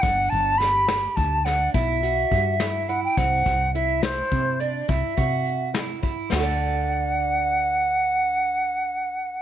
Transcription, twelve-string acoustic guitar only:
\new Staff \with { instrumentName = "Twelve-string acoustic guitar" } { \time 11/8 \key d \major \tempo 4 = 105 d'4 g'8 g'4 d'8 e'8 fis'4 e'8 e'8 | c'4 e'8 r4 d'8 e'8 fis'4 e'8 e'8 | <d' fis' a' d''>1~ <d' fis' a' d''>4. | }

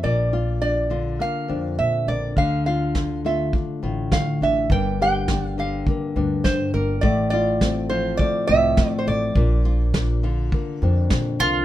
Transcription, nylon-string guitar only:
\new Staff \with { instrumentName = "Nylon-string guitar" } { \time 4/4 \key bes \lydian \tempo 4 = 103 << { bes8 f'8 d'8 f'8 bes8 d'4 bes8 | d'8 f'8 f'8 f'8 d'8 f'4 d'8 | bes8 g'8 d'8 g'8 bes8 d'4 bes8 | a8 f'8 c'8 f'8 a8 c'4 a8 |
bes8 f'8 d'8 f'8 bes8 d'4 bes8 | } \\ { bes,4. d4 f,4. | d4. a4 a,4. | g,4. d4 g,4. | a,4. f4 a,4. |
bes,4. d4 f,4. | } >> }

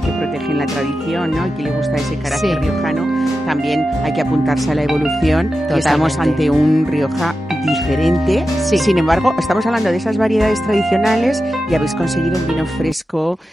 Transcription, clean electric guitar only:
\new Staff \with { instrumentName = "Clean electric guitar" } { \time 4/4 \key f \minor \tempo 4 = 93 f8 c'8 <aes c'>4 aes8 <aes c' g'>4. | f8 c'8 <aes c' g'>4 aes8 <aes c' g'>4. | c'8 ees'8 <c' ees' g'>4 c'8 <c' ees' g'>4. | c'8 ees'8 <c' ees' g'>4 c'8 <c' ees' g'>4. |
f8 c'8 <aes c'>4 aes8 <aes c' g'>4. | }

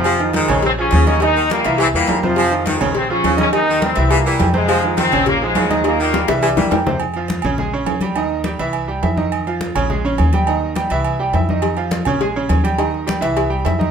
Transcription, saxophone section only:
\new Staff \with { instrumentName = "Saxophone section" } { \clef bass \time 4/4 \key bes \dorian \tempo 4 = 207 f4 ees2 des4~ | des8 ees4. e8 e4. | f4 ees2 des4~ | des8 ees4. e8 e4. |
f4 ees2 des4~ | des8 ees4. e8 e4. | r1 | r1 |
r1 | r1 | r1 | r1 | }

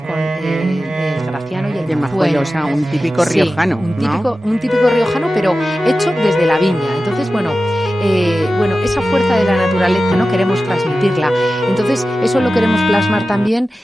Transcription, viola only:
\new Staff \with { instrumentName = "Viola" } { \time 12/8 \key b \mixolydian \tempo 4. = 53 r1. | r16 b'16 ais'16 gis'16 fis'16 e'16 dis'16 fis'16 gis'16 ais'16 b'16 ais'16 gis'8 fis'16 gis'16 ais'8 gis'8 e'16 fis'16 gis'8 | ais'8 b'16 cis''16 ais'8 fis'8 gis'16 ais'16 fis'8 b'8 ais'16 gis'16 fis'8 dis'4. | }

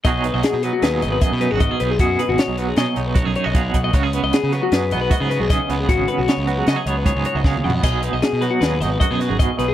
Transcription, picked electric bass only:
\new Staff \with { instrumentName = "Picked electric bass" } { \clef bass \time 5/4 \key b \major \tempo 4 = 154 b,,8. b,,16 r16 b,8 r16 dis,8 gis,,8 r16 b,8 gis,,8 r16 b,,8 | fis,8 r16 gis,,16 r16 b,,8. b,16 r16 b,,8. b,,16 r16 b,,8. b,,8 | cis,8. cis,16 r16 cis8 r16 fis,8 b,,8 r16 cis8 b,,8 r16 cis,8 | gis,,8 r16 b,,16 r16 cis,8. cis16 r16 cis,8. cis,16 r16 cis,8. eis,8 |
b,,8. b,,16 r16 b,8 r16 dis,8 gis,,8 r16 b,8 gis,,8 r16 b,,8 | }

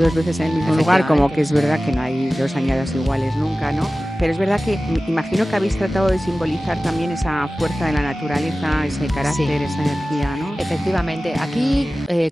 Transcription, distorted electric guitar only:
\new Staff \with { instrumentName = "Distorted electric guitar" } { \time 4/4 \key a \mixolydian \tempo 4 = 80 f8 a8 c'8 f8 a8 c'8 a8 c'8 | a,8 a8 cis'8 e8 a8 cis'8 a8 cis'8 | fis,8 a8 cis'8 fis8 a8 cis'8 a8 cis'8 | d8 a8 d'8 e8 a8 d'8 a8 d'8 | }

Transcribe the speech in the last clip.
dos veces en el mismo lugar, como que es verdad que no hay dos añadas iguales nunca, ¿no? Pero es verdad que imagino que habéis tratado de simbolizar también esa fuerza de la naturaleza, ese carácter, esa energía, ¿no? Efectivamente. Aquí eh,